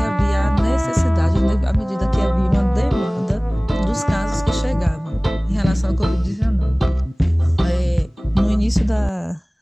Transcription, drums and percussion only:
0.19 kick medium
0.19 hi-hat pedal medium
0.57 kick medium
0.57 closed hi-hat medium
0.97 kick loud
0.97 snare loud
1.36 kick medium
1.36 closed hi-hat medium
1.75 kick loud
2.13 kick medium
2.13 closed hi-hat medium
2.53 kick loud
2.53 snare loud
2.91 kick medium
2.91 open hi-hat medium
3.30 kick loud
3.30 hi-hat pedal medium
3.69 kick medium
3.69 closed hi-hat medium
4.08 kick loud
4.08 snare loud
4.47 kick medium
4.47 closed hi-hat medium
4.86 kick loud
5.24 kick medium
5.24 closed hi-hat medium
5.64 kick loud
5.64 snare loud
6.03 kick medium
6.03 open hi-hat medium
6.42 kick loud
6.42 hi-hat pedal medium
6.81 kick medium
6.81 closed hi-hat medium
7.20 kick loud
7.20 snare medium
7.59 kick medium
7.59 snare medium
7.59 open hi-hat medium
7.98 kick loud
7.98 hi-hat pedal medium
8.37 kick medium
8.37 closed hi-hat medium
8.76 kick loud
8.76 snare loud

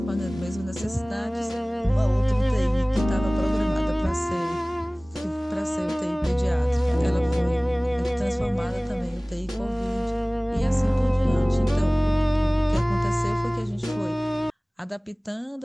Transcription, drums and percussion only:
0.76 brush sweep soft
0.76 snare soft
0.76 hi-hat pedal soft
1.50 snare soft
1.86 brush sweep soft
2.96 brush sweep soft
2.96 snare soft
2.96 hi-hat pedal soft
4.05 brush sweep soft
5.16 brush sweep soft
5.16 snare soft
5.16 hi-hat pedal medium
5.88 snare soft
6.24 brush sweep soft
6.24 snare soft
7.32 brush sweep soft
7.32 snare soft
7.32 hi-hat pedal soft
8.05 snare soft
8.41 brush sweep soft
9.49 brush sweep soft
9.49 snare soft
9.49 hi-hat pedal soft
10.58 brush sweep soft
11.67 brush sweep soft
11.67 snare soft
11.67 hi-hat pedal soft
12.75 brush sweep soft
12.75 snare soft
13.83 brush sweep soft
13.83 snare soft
13.83 hi-hat pedal medium

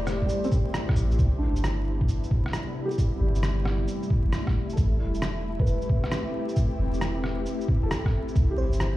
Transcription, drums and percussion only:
0.07 cross-stick medium
0.07 cabasa medium
0.22 kick medium
0.29 shaker medium
0.44 shaker soft
0.52 kick loud
0.52 cabasa medium
0.74 cross-stick loud
0.74 shaker medium
0.89 kick loud
0.89 cross-stick medium
0.96 cabasa medium
1.11 shaker soft
1.19 kick loud
1.19 shaker medium
1.56 shaker medium
1.64 cross-stick loud
1.64 shaker medium
2.01 kick loud
2.08 shaker medium
2.24 shaker soft
2.31 kick loud
2.46 cross-stick medium
2.53 cross-stick medium
2.53 shaker medium
2.91 shaker soft
2.98 kick loud
2.98 shaker medium
3.35 shaker medium
3.43 cross-stick loud
3.43 shaker medium
3.65 cross-stick medium
3.88 shaker medium
4.03 shaker soft
4.10 kick loud
4.33 cross-stick loud
4.33 shaker medium
4.47 kick loud
4.47 cross-stick soft
4.69 shaker soft
4.77 kick loud
4.77 shaker medium
5.14 shaker medium
5.22 cross-stick loud
5.22 shaker medium
5.59 kick loud
5.67 shaker medium
5.82 shaker soft
5.89 kick loud
6.04 cross-stick medium
6.12 cross-stick loud
6.12 shaker medium
6.49 shaker soft
6.56 kick loud
6.56 shaker medium
6.94 shaker medium
7.01 cross-stick loud
7.01 shaker medium
7.24 cross-stick medium
7.46 shaker medium
7.61 shaker soft
7.68 kick loud
7.91 cross-stick loud
7.91 shaker medium
8.06 kick loud
8.06 cross-stick soft
8.28 shaker soft
8.36 kick loud
8.36 shaker soft
8.73 shaker medium
8.80 cross-stick loud
8.80 shaker medium

